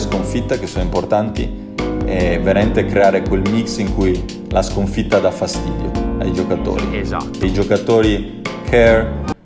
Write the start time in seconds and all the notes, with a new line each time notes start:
Already playing: G1 G#2 G3 G#3 C4 D#4 G4 C5 D#5
0.12 C4, cross-stick, closed hi-hat
0.53 G1, closed hi-hat
0.67 closed hi-hat
0.76 G1, kick
0.81 closed hi-hat
0.95 closed hi-hat
1.36 kick, closed hi-hat
1.78 G#1 G#2 G#3 B3 D#4 F#4 B4, cross-stick, closed hi-hat
2.01 G#1, kick
2.20 F#1 F#3 B3 D#4, kick, closed hi-hat
2.60 G1 G2 G3 A#3 D4 F4 A#4, kick, closed hi-hat
3.04 F3 A#3 D4, closed hi-hat
3.26 G#1, kick
3.45 A#3, cross-stick, closed hi-hat
3.68 G1
3.87 G1, kick, closed hi-hat
4.01 closed hi-hat
4.15 closed hi-hat
4.29 closed hi-hat
4.51 F1, kick
4.70 F1, closed hi-hat
5.12 F3, cross-stick, closed hi-hat
5.53 A1 F3 A#3 D4, closed hi-hat
5.93 A#1 A#2 G#3 A#3 C#4 F4 A#4, kick, closed hi-hat
6.37 F3 G#3 C#4, closed hi-hat
6.60 A#1
6.78 G#3, cross-stick, closed hi-hat
7.20 G#1, closed hi-hat
7.34 closed hi-hat
7.43 G#1, kick
7.48 closed hi-hat
7.62 closed hi-hat
7.76 closed hi-hat
7.90 closed hi-hat
8.03 kick, closed hi-hat
8.45 F3, cross-stick, closed hi-hat
8.68 G#1, kick
8.87 D2 F3 G#3 C#4, kick, closed hi-hat
9.27 D#2 D#3 G3 A#3 D4 A#4 G5 A#5 D#6, kick, closed hi-hat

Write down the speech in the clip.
sconfitte che sono importanti, e veramente creare quel mix in cui la sconfitta dà fastidio ai giocatori. Esatto. I giocatori care